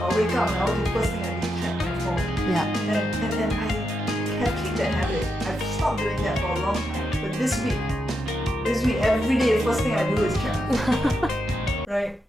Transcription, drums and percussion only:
0.11 snare, closed hi-hat
0.29 closed hi-hat
0.47 closed hi-hat
0.67 closed hi-hat
0.85 kick, closed hi-hat
1.04 kick, closed hi-hat
1.24 closed hi-hat
1.42 snare, closed hi-hat
1.62 snare, closed hi-hat
1.80 kick, closed hi-hat
2.00 snare, closed hi-hat
2.18 kick, snare, closed hi-hat
2.37 kick, closed hi-hat
2.56 snare, closed hi-hat
2.75 snare, closed hi-hat
2.93 closed hi-hat
3.13 closed hi-hat
3.31 closed hi-hat
3.50 kick, closed hi-hat
3.70 kick, closed hi-hat
3.88 closed hi-hat
4.07 snare, closed hi-hat
4.26 closed hi-hat
4.45 kick, closed hi-hat
4.65 closed hi-hat
4.75 snare
4.92 floor tom
5.03 kick, crash
5.22 kick, snare, closed hi-hat
5.40 snare, closed hi-hat
5.59 closed hi-hat
5.79 kick, closed hi-hat
5.98 closed hi-hat
6.18 kick, closed hi-hat
6.36 kick, closed hi-hat
6.56 closed hi-hat
6.74 snare, closed hi-hat
6.94 closed hi-hat
7.13 kick, closed hi-hat
7.33 closed hi-hat
7.51 kick, closed hi-hat
7.70 kick, closed hi-hat
7.89 kick, closed hi-hat
8.09 snare, closed hi-hat
8.28 closed hi-hat
8.46 kick, closed hi-hat
8.66 closed hi-hat
8.84 kick, closed hi-hat
9.03 kick, closed hi-hat
9.23 closed hi-hat
9.41 snare, closed hi-hat
9.60 closed hi-hat
9.79 kick, closed hi-hat
9.98 closed hi-hat
10.17 kick, snare, closed hi-hat
10.34 kick, closed hi-hat
10.54 kick, closed hi-hat
10.73 snare, closed hi-hat
10.92 closed hi-hat
11.10 kick, closed hi-hat
11.30 closed hi-hat
11.49 kick, closed hi-hat
11.67 kick, closed hi-hat

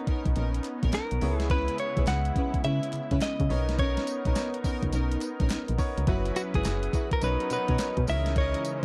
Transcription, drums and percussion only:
0.07 kick, closed hi-hat
0.25 kick, closed hi-hat
0.36 closed hi-hat
0.54 closed hi-hat
0.64 clap, closed hi-hat
0.83 kick, closed hi-hat
0.92 snare, clap, closed hi-hat
1.11 closed hi-hat
1.21 open hi-hat
1.40 snare, closed hi-hat
1.50 kick, closed hi-hat
1.68 closed hi-hat
1.78 closed hi-hat
1.97 kick, closed hi-hat
2.07 snare, clap, closed hi-hat
2.25 closed hi-hat
2.36 kick, closed hi-hat
2.54 kick, closed hi-hat
2.64 closed hi-hat
2.83 closed hi-hat
2.93 clap, closed hi-hat
3.11 kick, closed hi-hat
3.21 snare, clap, closed hi-hat
3.40 kick, closed hi-hat
3.50 open hi-hat
3.69 snare, closed hi-hat
3.79 kick, closed hi-hat
3.97 snare, closed hi-hat
4.07 closed hi-hat, tambourine
4.25 kick, closed hi-hat
4.35 snare, clap, closed hi-hat, tambourine
4.54 closed hi-hat
4.64 kick, open hi-hat, tambourine
4.83 kick, closed hi-hat
4.93 closed hi-hat, tambourine
5.12 closed hi-hat
5.21 clap, closed hi-hat, tambourine
5.40 kick, closed hi-hat
5.50 snare, clap, closed hi-hat, tambourine
5.68 closed hi-hat
5.79 kick, open hi-hat, tambourine
5.98 closed hi-hat
6.07 kick, closed hi-hat
6.26 closed hi-hat
6.36 closed hi-hat, tambourine
6.54 kick, closed hi-hat
6.64 snare, clap, closed hi-hat, tambourine
6.66 clap
6.83 closed hi-hat
6.93 kick, closed hi-hat, tambourine
7.11 kick, closed hi-hat
7.21 closed hi-hat, tambourine
7.40 closed hi-hat
7.50 closed hi-hat, tambourine
7.68 kick, closed hi-hat
7.78 snare, clap, closed hi-hat, tambourine
7.97 kick, closed hi-hat
8.07 open hi-hat, tambourine
8.26 snare, closed hi-hat
8.36 kick, closed hi-hat
8.54 closed hi-hat
8.65 closed hi-hat, tambourine

